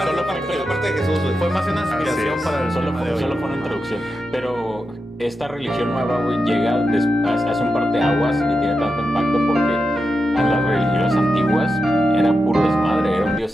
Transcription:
0.00 1.03 C#2 soft
0.00 0.31 B3 soft
0.00 1.33 C#4 soft
0.00 0.26 F4 soft
0.00 0.32 D#5 medium
0.31 1.03 B3 soft
0.31 0.65 C#5 medium
0.65 1.02 G#2 soft
0.65 0.98 B4 medium
0.98 1.73 F#2 soft
0.98 1.52 C#5 medium
1.34 1.73 C#4 soft
1.34 2.05 F#4 soft
1.51 2.07 D#5 medium
1.69 2.47 D#2 soft
2.05 3.26 C4 soft
2.05 2.47 F#4 soft
2.05 2.44 C5 medium
2.43 3.26 F2 soft
2.43 2.94 A4 medium
2.82 3.26 D#4 soft
2.82 3.20 F4 soft
3.17 5.66 A#1 soft
3.17 6.07 A#3 soft
3.17 5.70 C#4 soft
3.17 6.08 F4 soft
3.21 4.83 A#4 soft
5.66 8.05 A#1 soft
5.66 8.01 A#4 medium
5.66 6.10 D5 soft
5.66 8.01 F5 medium
5.66 8.00 A#5 medium
6.08 6.47 A#3 soft
6.08 6.48 D4 soft
6.08 6.48 F4 soft
6.08 6.49 D#5 medium
6.48 6.87 A#3 soft
6.48 6.87 D4 soft
6.48 6.88 F4 soft
6.48 6.86 F5 medium
6.87 7.26 A#3 soft
6.87 7.26 D4 soft
6.87 7.27 F4 soft
6.87 7.27 G5 medium
7.25 7.63 A#3 soft
7.25 7.64 D4 soft
7.25 7.65 F4 soft
7.25 8.05 C5 medium
7.25 8.00 F5 medium
7.25 8.56 C6 medium
7.65 8.39 A#3 soft
7.65 8.40 D4 soft
7.65 8.40 F4 soft
8.01 10.40 D2 soft
8.01 11.92 A#4 medium
8.01 9.54 F5 medium
8.01 8.42 G5 medium
8.01 11.91 A#5 medium
8.40 8.77 A#3 soft
8.40 8.78 D4 soft
8.40 8.78 F4 soft
8.40 8.80 F5 medium
8.78 9.16 A#3 soft
8.78 9.16 D4 soft
8.78 9.17 F4 soft
8.78 9.58 D5 medium
9.17 9.53 A#3 soft
9.17 9.55 D4 soft
9.17 9.55 F4 soft
9.54 9.95 A#3 soft
9.54 9.96 D4 soft
9.54 9.96 F4 medium
9.54 9.98 C5 medium
9.54 10.40 F5 medium
9.59 10.40 D5 medium
9.96 10.74 A#3 soft
9.96 10.40 D4 soft
9.96 10.41 F4 soft
9.96 10.36 A#4 medium
10.36 12.57 C2 medium
10.36 12.54 C5 medium
10.36 10.77 G5 medium
10.36 12.54 G5 medium
10.36 12.52 C6 medium
10.75 11.11 G3 soft
10.75 11.11 A#3 soft
10.75 11.12 D#4 soft
10.75 11.13 F5 medium
11.11 11.48 G3 soft
11.11 11.48 A#3 soft
11.11 11.48 D#4 soft
11.11 11.47 D#5 medium
11.47 11.83 G3 soft
11.47 11.82 A#3 soft
11.47 11.83 D#4 soft
11.47 11.85 G5 medium
11.83 12.18 G3 soft
11.83 12.18 A#3 soft
11.83 12.19 D#4 soft
11.83 12.57 D5 medium
11.83 12.30 F5 medium
11.83 13.03 D6 medium
12.19 12.88 G3 soft
12.19 12.57 A#3 soft
12.19 12.89 D#4 soft
12.53 13.39 D#2 medium
12.53 13.39 C5 medium
12.53 13.21 D#5 medium
12.53 13.39 G5 medium
12.53 13.39 C6 loud
12.88 13.25 G3 soft
12.88 13.25 C4 soft
12.88 13.25 D#4 soft
13.25 13.39 G3 medium
13.25 13.39 C4 soft
13.25 13.39 D#4 medium
13.25 13.39 G5 medium

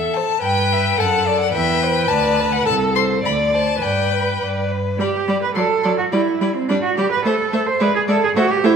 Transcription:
0.00 0.31 E2 medium
0.00 0.41 A4 soft
0.00 0.15 E5 medium
0.13 0.36 C5 medium
0.13 0.42 A5 medium
0.41 0.91 G2 medium
0.41 0.99 B4 soft
0.41 1.01 G5 medium
0.41 0.74 G5 soft
0.73 0.98 E5 soft
0.97 1.47 F#2 medium
0.97 1.53 A4 soft
0.97 1.29 F#5 soft
0.97 1.39 A5 medium
1.27 1.55 D5 soft
1.40 1.52 F#5 medium
1.53 2.03 E2 medium
1.53 2.67 B4 medium
1.53 1.85 E5 soft
1.53 2.10 G5 medium
1.83 2.10 C5 soft
2.08 2.60 D2 medium
2.08 2.41 D5 soft
2.08 2.54 A5 medium
2.40 2.66 B4 soft
2.52 2.65 F#5 medium
2.66 3.17 C2 medium
2.66 3.22 A4 medium
2.66 2.97 A4 soft
2.66 2.74 A5 medium
2.95 3.24 C5 soft
2.95 3.03 C6 medium
3.23 3.76 D2 medium
3.23 3.80 D5 medium
3.23 3.56 D5 soft
3.23 3.33 B5 medium
3.54 3.83 C5 soft
3.54 3.84 A5 medium
3.80 4.34 G2 soft
3.80 4.68 B4 soft
3.80 4.15 D5 soft
3.80 4.41 G5 medium
4.13 4.44 B4 soft
4.41 4.93 G2 soft
4.41 4.73 D5 soft
4.71 5.00 B4 soft
4.99 5.07 G3 soft
4.99 5.39 G4 medium
4.99 5.09 D5 soft
4.99 5.08 B5 soft
5.28 5.36 G3 soft
5.28 5.37 D5 soft
5.28 5.36 B5 soft
5.42 5.55 B4 medium
5.55 5.64 F#3 soft
5.55 5.97 A4 medium
5.55 5.66 D5 soft
5.55 5.63 C6 soft
5.83 5.93 F#3 soft
5.83 5.93 D5 soft
5.83 5.91 C6 soft
5.98 6.04 F#4 medium
6.12 6.21 G3 medium
6.12 6.56 E4 medium
6.12 6.20 D5 soft
6.12 6.20 B5 soft
6.41 6.49 G3 soft
6.41 6.50 D5 soft
6.41 6.49 B5 soft
6.55 6.68 C4 soft
6.69 6.77 G3 soft
6.69 6.74 D4 medium
6.69 6.79 D5 soft
6.69 6.77 B5 soft
6.83 6.96 F#4 medium
6.97 7.06 G3 soft
6.97 7.11 G4 medium
6.97 7.07 D5 soft
6.97 7.05 B5 soft
7.12 7.24 B4 medium
7.25 7.33 A3 medium
7.25 7.68 A4 medium
7.25 7.34 C5 soft
7.25 7.34 E5 soft
7.53 7.61 A3 soft
7.53 7.61 C5 soft
7.53 7.61 E5 soft
7.67 7.83 C5 medium
7.80 7.89 G#3 medium
7.80 7.95 B4 medium
7.80 7.88 D5 soft
7.80 7.88 E5 soft
7.95 8.01 G#4 medium
8.08 8.17 G#3 soft
8.08 8.22 A4 medium
8.08 8.16 D5 soft
8.08 8.17 E5 soft
8.24 8.29 G#4 medium
8.36 8.44 A3 medium
8.36 8.52 F#4 medium
8.36 8.45 C5 medium
8.36 8.44 E5 medium
8.51 8.66 G4 medium
8.63 8.71 A3 medium
8.63 8.75 E4 medium
8.63 8.73 C5 soft
8.63 8.72 E5 medium

